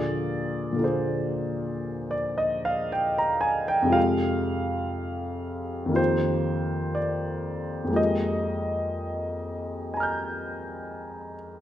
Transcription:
Already playing: A#2 D3 A#3 F4 G#4 D5
0.73 A#2 D3
0.79 A#3 F4
0.84 G#4 C5
2.11 D5
2.38 D#5
2.65 F5
2.92 G5
3.18 A#5
3.41 G#5
3.68 G5
3.82 F2 C3 G#3
3.90 F4 G4 F5
5.86 F2 D#3
5.90 A#3 F4
5.96 G4 C5
6.95 D5
7.84 F2
7.88 G#3 A#3
7.93 F4 G4 D#5
9.94 G#5 A#5
10.00 F6 G6

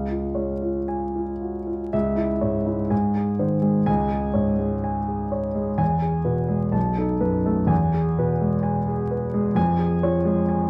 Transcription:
Already playing: C#2 F5
0.09 F4
0.35 G#3 C#5
0.62 F4
0.88 G#5
1.15 F4
1.41 F#4
1.67 F4
1.93 C#2 E5
2.16 E4
2.41 G#2 C#5
2.66 G#3 E4
2.90 G#2 G#5
3.15 G#4
3.39 D#3 C5
3.62 G#3 G#4
3.86 C#2 G#5
4.11 G#4
4.34 G#2 C#5
4.58 G#3 G#4
4.84 G#5
5.08 G#4
5.32 C#5
5.55 G#3 G#4
5.78 E2 G#5
6.02 G#4
6.25 B2 B4
6.48 G#3 G#4
6.72 B1 A5
6.98 D#4 A4
7.20 F#2 B4
7.46 A3 A4
7.67 E2 G#5
7.94 G#4
8.18 B2 B4
8.41 G#3 G#4
8.63 G#5
8.88 G#4
9.11 B4
9.34 G#3 G#4
9.55 F2 G#5
9.79 G#4
10.03 F3 C#5
10.25 G#3 G#4
10.49 G#5

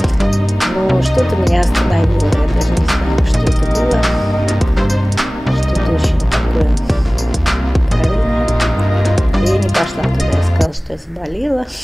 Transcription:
Already playing: C3 G3 A#3 D#4
0.04 C2 C4 D#4 G4 A#4 C5, kick, closed hi-hat
0.09 closed hi-hat
0.14 closed hi-hat
0.20 G2 D#5, snare, closed hi-hat
0.33 tambourine
0.49 closed hi-hat
0.61 clap, closed hi-hat
0.89 C2
1.05 D#5, closed hi-hat
1.18 F2 D4 D#4 G4 A#4 D5 D#5, closed hi-hat
1.47 kick, tambourine
1.63 A#1, closed hi-hat
1.76 clap, closed hi-hat
1.91 G2
2.04 kick
2.20 closed hi-hat
2.32 C2 D4 D#4 G4 A#4 D5, kick, closed hi-hat
2.49 A#1, snare
2.61 tambourine
2.77 D#2, kick, closed hi-hat
2.89 C2, clap, closed hi-hat
3.18 kick
3.34 A#1 D#5, closed hi-hat
3.47 D#4 G4 A#4 D#5, kick, closed hi-hat
3.52 closed hi-hat
3.56 closed hi-hat
3.63 closed hi-hat
3.66 closed hi-hat
3.71 closed hi-hat, tambourine
3.91 A#1, closed hi-hat
4.04 clap, closed hi-hat
4.20 G2
4.32 D#4 G4 A#4 D#5
4.49 snare, closed hi-hat
4.61 C2 C4 D#4 G4 A#4 C5, kick, closed hi-hat
4.77 G2 C5, clap, snare
4.90 C5, tambourine
5.12 closed hi-hat
5.18 clap, closed hi-hat
5.47 C2 D#5
5.63 closed hi-hat
5.75 A#1 D4 D#4 G4 A#4 D5, closed hi-hat
5.91 D#2
6.04 kick, tambourine
6.20 A#1, closed hi-hat
6.33 clap, closed hi-hat
6.61 kick
6.77 closed hi-hat
6.89 C2 D4 D#4 F4 G4 A#4 D5, kick, closed hi-hat
7.06 A#1, snare
7.18 tambourine
7.34 D#2, kick, closed hi-hat
7.47 C2, clap, closed hi-hat
7.75 kick
7.91 A#1 D#5, closed hi-hat
8.04 D#4 G4 A#4 D#5, kick, closed hi-hat
8.48 A#1, closed hi-hat
8.61 clap, closed hi-hat
8.77 G2
8.89 D#4 G4 A#4 D#5
9.05 snare, closed hi-hat
9.18 C2 C4 D#4 G4 A#4 C5, kick, closed hi-hat
9.34 G2 D#5, snare
9.46 tambourine
9.63 closed hi-hat
9.69 closed hi-hat
9.75 clap, closed hi-hat
9.84 closed hi-hat
10.03 C2
10.20 D#5, closed hi-hat
10.32 F2 D4 D#4 G4 A#4 D5 D#5, closed hi-hat
10.61 kick, tambourine

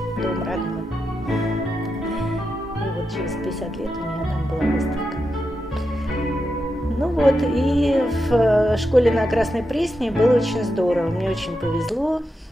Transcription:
Already playing: A1 A3 C#4 E4 A4 B4
0.16 A3 C#4 E4 A4
0.53 A3 C#4 E4 G#4
0.91 B1 F#4
1.25 A1 G3 C#4 E4
1.30 A2 A4
1.65 A1 F#4
2.01 G3 C#4 E4
2.20 A1
2.38 G4
2.75 A1 A4
3.11 A2 G3 C#4
3.16 E4
3.86 E4
4.23 C#2 F#4
4.58 D2 D3 E3 F#3 A3 C#4 D4
4.63 F#3 A3
4.96 F#3 A3 C#4 G#4
5.16 D2
5.33 A4
5.71 D2 C#5
6.07 D3 F#3 A3 C#4 B4
6.82 D2
7.17 E2 E3 B3 D4 A4
7.21 A4
7.56 E2
7.92 B3 D4 E4 A4
8.12 E2
8.30 B1
8.67 E1
9.04 E3 B3 D4 A4
10.11 A1 E3 A3 C#4 E4 A4
10.16 A3 C#4 G#5
10.89 C#4 E4
11.07 A1
11.26 C#5
11.62 A1 B4

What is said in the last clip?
дом родной. И вот через 50 лет у меня там была выставка. Ну вот, и в школе на Красной Пресне было очень здорово. Мне очень повезло.